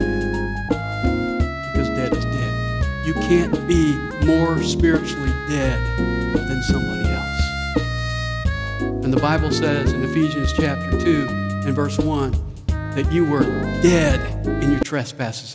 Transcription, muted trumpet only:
0.00 0.70 G#5 loud
0.70 1.42 F5 loud
1.40 2.13 E5 medium
2.12 2.83 D#5 medium
2.82 3.48 C#5 loud
3.47 3.54 A#4 medium
3.52 4.12 G#4 medium
4.11 4.23 C5 medium
4.25 4.66 A#4 medium
4.94 5.65 G#4 medium
5.64 6.37 A#4 medium
6.36 7.07 F#5 loud
7.05 7.76 F5 loud
7.75 8.45 D#5 loud
8.46 8.88 C#5 loud
9.16 9.54 G#4 medium
9.52 9.89 A4 medium
9.88 10.24 C#5 medium
10.22 12.34 D#5 medium
12.70 13.07 D#4 medium
13.06 13.41 G4 medium
13.40 13.65 G#4 medium
13.64 13.88 C5 medium
13.87 14.10 A#4 medium
14.10 14.26 G#4 medium
14.46 14.83 G4 medium

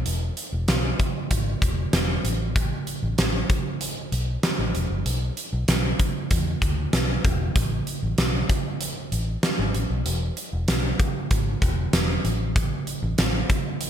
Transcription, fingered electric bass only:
0.06 0.29 E1 medium
0.52 0.64 E1 medium
0.68 0.92 B1 medium
1.31 1.54 G#1 medium
1.62 1.85 E1 medium
1.93 2.17 E1 medium
2.24 2.71 A1 medium
3.03 3.14 A1 medium
3.18 3.42 A1 medium
4.12 4.35 B1 medium
4.59 4.71 A1 medium
4.75 4.86 E1 medium
4.90 5.02 F#1 medium
5.06 5.29 B1 loud
5.53 5.64 B1 medium
5.68 5.92 B1 medium
6.31 6.54 E2 medium
6.62 6.85 D2 medium
6.93 7.17 B1 medium
7.25 7.48 E1 medium
7.56 7.79 A1 medium
8.03 8.14 A1 medium
8.18 8.42 B1 medium
9.12 9.35 A1 medium
9.59 9.71 G#1 medium
9.74 9.86 A1 medium
9.90 10.02 B1 medium
10.06 10.29 E1 loud
10.53 10.64 E1 medium
10.68 10.92 B1 medium
11.31 11.54 G#1 medium
11.62 11.85 E1 medium
11.93 12.17 E1 medium
12.25 12.71 A1 medium
13.02 13.14 A1 loud
13.18 13.42 A1 medium

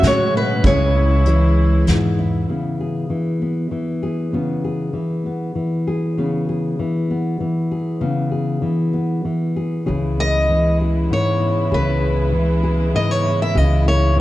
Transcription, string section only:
0.00 2.44 C#3 medium
0.00 2.44 G#3 medium
0.00 0.61 F#4 medium
0.64 2.46 E3 medium
0.64 2.47 E4 medium
9.87 14.21 C#3 medium
9.87 14.21 G#3 medium
9.87 14.21 B3 soft
9.87 14.21 E4 medium

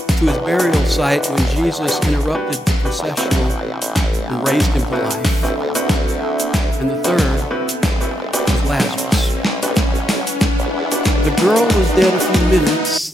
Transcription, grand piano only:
0.27 0.34 D4 medium
0.27 0.34 F#4 medium
0.27 0.34 G4 medium
0.27 0.34 B4 medium
0.59 1.84 D4 medium
0.59 1.84 F#4 medium
0.59 1.84 G4 medium
0.59 1.84 B4 medium
1.88 1.95 D4 medium
1.88 1.95 F#4 medium
1.88 1.95 G4 medium
1.88 1.95 B4 medium
2.35 2.49 D4 medium
2.35 2.49 F#4 medium
2.35 2.49 G4 medium
2.35 2.49 B4 loud
2.85 2.92 D4 medium
2.85 2.92 F#4 medium
2.85 2.92 G4 medium
2.85 2.92 B4 medium
3.17 4.42 C4 medium
3.17 4.42 E4 medium
3.17 4.42 F#4 medium
3.17 4.42 B4 medium
4.46 4.53 C4 medium
4.46 4.53 E4 medium
4.46 4.53 F#4 medium
4.46 4.53 B4 medium
4.92 5.07 C4 medium
4.92 5.07 E4 medium
4.92 5.07 F#4 medium
4.92 5.07 B4 medium
5.43 5.50 C4 medium
5.43 5.50 E4 medium
5.43 5.50 F#4 medium
5.43 5.50 B4 medium
5.75 7.00 C4 medium
5.75 7.00 E4 medium
5.75 7.00 F#4 medium
5.75 7.00 B4 medium
7.04 7.11 C4 medium
7.04 7.11 E4 medium
7.04 7.11 F#4 medium
7.04 7.11 B4 medium
7.51 7.65 C4 medium
7.51 7.65 E4 medium
7.51 7.65 F#4 medium
7.51 7.65 B4 loud
8.01 8.08 C4 medium
8.01 8.08 E4 medium
8.01 8.08 F#4 medium
8.01 8.08 B4 medium
8.33 8.48 D4 medium
8.33 8.48 F#4 medium
8.33 8.48 G4 medium
8.33 8.48 B4 medium
9.63 9.69 D4 medium
9.63 9.69 F#4 medium
9.63 9.69 G4 medium
9.63 9.69 B4 medium
10.92 10.98 D4 medium
10.92 10.98 F#4 medium
10.92 10.98 G4 medium
10.92 10.98 B4 medium
12.21 12.27 D4 medium
12.21 12.27 F#4 medium
12.21 12.27 G4 medium
12.21 12.27 B4 medium

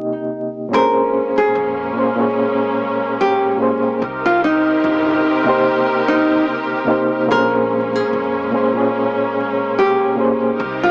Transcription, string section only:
0.72 3.98 G#3 medium
0.72 3.98 A#3 medium
0.72 3.98 C#4 medium
4.01 7.27 C3 medium
4.01 7.27 C4 medium
4.01 7.27 D#4 medium
4.01 7.27 G4 medium
4.01 7.27 A#4 medium
7.29 10.55 G#3 medium
7.29 10.55 A#3 medium
7.29 10.55 C#4 medium
10.59 10.90 C3 medium
10.59 10.90 C4 medium
10.59 10.90 D#4 medium
10.59 10.90 G4 medium
10.59 10.90 A#4 medium

